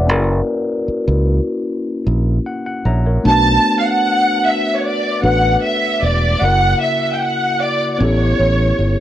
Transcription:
Already playing: B4 C#5 D5 E5 F#5
0.06 F#1 A#3 C#4 E4 F#4
0.11 A#4
0.88 muted fingered electric bass stroke
1.08 C#2
2.07 A#1
2.46 F#5
2.66 F#5
2.85 A#1 C#5 E5 A#5
3.06 A#4 C#5
3.23 B1 A3 B3 D4 F#4
3.28 B4 A5
3.79 F5
3.87 F#5
4.46 E5
4.76 C#5
4.85 D5
5.22 A1 A3 B3 D4 F#4 B4 F#5
5.63 E5
6.02 E1 D5
6.40 F#1 C#3 A#3 E4 F#5
6.44 F#4 A#4
6.81 E5
7.14 G5
7.21 F#5
7.61 D5
7.94 D5
7.98 A1 B3 C#4 E4 G4 C#5
8.04 A4
8.39 A1
8.79 G1

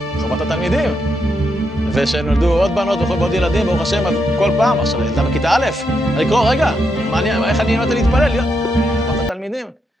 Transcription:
Already playing: D4 A4 D5
0.14 D2 A3
0.32 D2
0.50 D2 A#3
0.69 D2
0.86 D2 A3
1.04 D2
1.22 D2 G3
1.40 D2
1.57 D2 A3
1.76 D2
1.93 D2 A#3
2.12 D2
2.29 D2 A#3 A#4 D5, taiko
3.01 D2 A#3
3.19 D2 D4
3.36 D2 D4 F4, taiko
3.54 D2 A#3
3.72 D2 D4
3.90 D2 F4
4.08 D2 A#3
4.27 D2 D4
4.44 D2 F4
4.61 D2 A#3
4.80 D2 D4
4.96 D2 F4
5.15 D2 C4 C5 E5
5.87 D2 C4
6.04 D2 E4
6.22 D2 G4
6.41 D2 C4
6.58 D2 G3 E4
6.77 D2 G4
6.94 D2 A3 C4
7.14 D2 E4
7.31 D2 A#3 G4
7.49 D2 C4
7.66 D2 C4 E4
7.85 D2 G4
8.00 D2 A#3 D5 G5, taiko
8.75 D2 A#3
8.93 D2 D4
9.11 D2 G4, taiko

